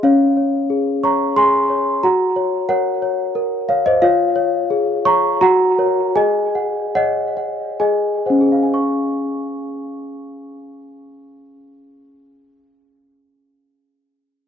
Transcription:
\new Staff \with { instrumentName = "Celesta" } { \time 3/4 \key des \major \tempo 4 = 79 << { <des'' f''>4. <bes'' des'''>8 <aes'' c'''>4 | <ges'' bes''>4 <des'' ges''>4. <des'' f''>16 <c'' ees''>16 | <des'' f''>4. <bes'' des'''>8 <ges'' bes''>4 | <ees'' aes''>4 <ees'' ges''>4 <ees'' aes''>4 |
<des' aes' f'' aes'' des'''>2.~ | <des' aes' f'' aes'' des'''>2. | } \\ { des'8 des''8 aes'8 des''8 aes'8 des''8 | ges'8 des''8 bes'8 des''8 bes'4 | f'8 des''8 aes'8 des''8 ges'8 <bes' des''>8 | aes'8 ges''8 des''8 ges''8 aes'8 <c'' ges''>8 |
r2. | r2. | } >> }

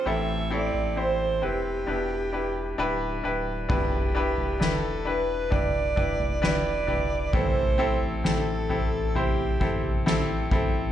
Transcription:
<<
  \new Staff \with { instrumentName = "Alto saxophone" } { \time 4/4 \key e \phrygian \tempo 4 = 66 e''8 d''8 c''8 g'2 r8 | g'4 a'8 b'8 d''4 d''4 | c''8 r8 a'4 g'4 r4 | }
  \new Staff \with { instrumentName = "Grand piano" } { \time 4/4 \key e \phrygian <c' e' g' a'>8 <c' e' g' a'>8 <c' e' g' c''>8 <c' e' g' b'>8 <d' e' g' b'>8 <d' e' g' b'>8 <d' e' g' b'>8 <d' e' g' b'>8 | <d' e' g' b'>8 <d' e' g' b'>8 <d' e' g' b'>8 <d' e' g' b'>8 <d' e' g' b'>8 <d' e' g' b'>8 <d' e' g' b'>8 <d' e' g' b'>8 | <c' e' g' a'>8 <c' e' g' a'>8 <c' e' g' a'>8 <c' e' g' a'>8 <c' e' g' c''>8 <c' e' g' a'>8 <c' e' g' a'>8 <c' e' g' a'>8 | }
  \new Staff \with { instrumentName = "Grand piano" } { \clef bass \time 4/4 \key e \phrygian <a, e>4. r8 b,4. r8 | b,4. r2 r8 | <a, e>4. r2 r8 | }
  \new Staff \with { instrumentName = "Sub bass" } { \clef bass \time 4/4 \key e \phrygian a,,8. a,,8. e,,8 e,,4 d,,8 d,,8 | e,,8. e,,16 e,,4. e,,4. | a,,8. a,,16 a,,4. a,,4 a,,8 | }
  \new DrumStaff \with { instrumentName = "Drums" } \drummode { \time 4/4 r4 r4 r4 r4 | <cymc bd tomfh>8. tomfh16 sn4 <bd tomfh>8 bd16 tomfh16 sn8 tomfh8 | <bd tomfh>4 sn8 tomfh8 tomfh8 bd16 tomfh16 sn8 <bd tomfh>8 | }
>>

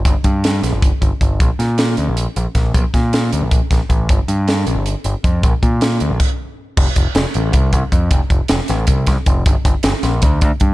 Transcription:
<<
  \new Staff \with { instrumentName = "Picked electric bass" } { \clef bass \time 7/8 \key f \mixolydian \tempo 4 = 156 g,,16 r16 g,4 bes,,16 g,,8 r16 g,,16 r16 g,,8 | bes,,16 r16 bes,4 d,16 bes,,8 r16 bes,,16 r16 bes,,8 | bes,,16 r16 bes,4 d,16 bes,,8 r16 bes,,16 r16 a,,8 | g,,16 r16 g,4 bes,,16 g,,8 r16 g,,16 r16 f,8 |
bes,,16 r16 bes,4 d,16 bes,,16 r4. | f,,16 r16 f,,16 r16 f,,16 r16 a,,8 c,8 c,16 r16 f,8 | f,,16 r16 f,,16 r16 f,,16 r16 a,,8 c,8 c,16 r16 f,,8 | g,,16 r16 g,,16 r16 g,,16 r16 bes,,8 d,8 d,16 r16 g,8 | }
  \new DrumStaff \with { instrumentName = "Drums" } \drummode { \time 7/8 <hh bd>8 <hh bd>8 <hh sn>8 <hh sn>8 <hh bd>8 <hh bd>8 <hh bd>8 | <hh bd>8 <hh sn>8 <hh sn>8 hh8 hh8 hh8 <hh bd sn>8 | <hh bd>8 <hh bd sn>8 <hh sn>8 hh8 <hh bd>8 <hh bd sn>8 <hh bd>8 | <hh bd>8 hh8 <hh sn>8 hh8 hh8 hh8 <hh bd>8 |
<hh bd>8 <hh bd>8 <hh sn>8 hh8 <cymc bd>4. | <cymc bd>8 <hh bd>8 <hh sn>8 hh8 <hh bd>8 <hh bd>8 <hh bd>8 | <hh bd>8 <hh bd>8 <hh sn>8 <hh sn>8 <hh bd>8 <hh bd sn>8 <hh bd>8 | <hh bd>8 <hh bd>8 <hh sn>8 <hh sn>8 <hh bd>8 <hh bd>8 <hh bd>8 | }
>>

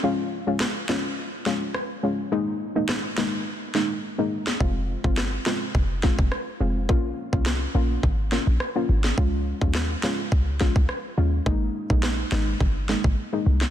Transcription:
<<
  \new Staff \with { instrumentName = "Synth pluck" } { \time 4/4 \key des \lydian \tempo 4 = 105 <aes des' f'>8. <aes des' f'>16 r8 <aes des' f'>16 r8. <aes des' f'>16 r8. <aes des' f'>16 r16 | <aes bes ees'>8. <aes bes ees'>8. <aes bes ees'>8 r8 <aes bes ees'>16 r8 <aes bes ees'>16 r8 | <aes c' f'>8. <aes c' f'>16 r8 <aes c' f'>16 r8. <aes c' f'>16 r8. <aes c' f'>16 r16 | <bes des' f'>8. <bes des' f'>8. <bes des' f'>8 r8 <bes des' f'>16 r8 <bes des' f'>16 r8 |
<aes des' f'>8. <aes des' f'>16 r8 <aes des' f'>16 r8. <aes des' f'>16 r8. <aes des' f'>16 r16 | <aes bes ees'>8. <aes bes ees'>8. <aes bes ees'>8 r8 <aes bes ees'>16 r8 <aes bes ees'>16 r8 | }
  \new Staff \with { instrumentName = "808-style bass" } { \clef bass \time 4/4 \key des \lydian r1 | r1 | f,,8. g,,8. r8 f,,8. f,,16 r8 f,,8 | bes,,8 r16 c,8. bes,,8 aes,,8. bes,,16 r8 aes,,8 |
des,8. ees,8. r8 des,8. des,16 r8 ees,8 | aes,,8 r16 bes,,8. aes,,8 g,,8. aes,,16 r8 c,8 | }
  \new DrumStaff \with { instrumentName = "Drums" } \drummode { \time 4/4 r4 <ss sn>8 <ss sn>8 r8 sn8 ss4 | r4 <ss sn>8 <ss sn>8 r8 sn8 r8. sn16 | bd8. bd16 <ss sn>8 <ss sn>8 bd8 <bd sn>16 bd16 ss4 | bd8. bd16 <ss sn>4 bd8 sn8 ss8. sn16 |
bd8. bd16 <ss sn>8 <ss sn>8 bd8 <bd sn>16 bd16 ss4 | bd8. bd16 <ss sn>8 <ss sn>8 bd8 sn16 bd16 r8. sn16 | }
>>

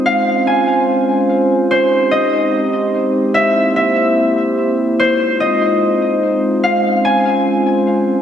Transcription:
<<
  \new Staff \with { instrumentName = "Harp" } { \time 4/4 \key f \minor \tempo 4 = 146 f''4 aes''4 r2 | c''4 ees''4 r2 | e''4 e''4 r2 | c''4 ees''4 r2 |
f''4 aes''4 r2 | }
  \new Staff \with { instrumentName = "Glass harmonica" } { \time 4/4 \key f \minor << { <c' c''>1~ | <c' c''>1~ | <c' c''>1 | <c' c''>1~ |
<c' c''>1 | } \\ { f'1 | g'1~ | g'1 | f'1~ |
f'1 | } >> }
  \new Staff \with { instrumentName = "Glass harmonica" } { \time 4/4 \key f \minor <aes des'>1 | <aes ees'>1 | <bes e'>1 | <aes ees'>1 |
<aes des'>1 | }
>>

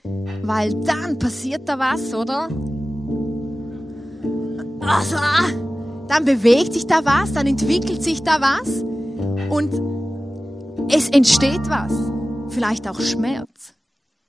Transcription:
\new Staff \with { instrumentName = "Grand piano" } { \time 4/4 \key g \minor \tempo 4 = 53 << { r1 | <bes'' d''' f''' a'''>1 | r2 <bes'' d''' f''' bes'''>2 | } \\ { g,8 <bes d' f' a'>4 <bes d' f' a'>8 d,8 <bes d' f' a'>4 <bes d' f' a'>8 | g,8 <bes d' f' a'>4 <bes d' f' a'>8 d,8 <bes d' f' a'>4 <bes d' f' a'>8 | g,8 <bes d' f' bes'>4 <bes d' f' bes'>8 d,8 <bes d' f' bes'>4 <bes d' f' bes'>8 | } >> }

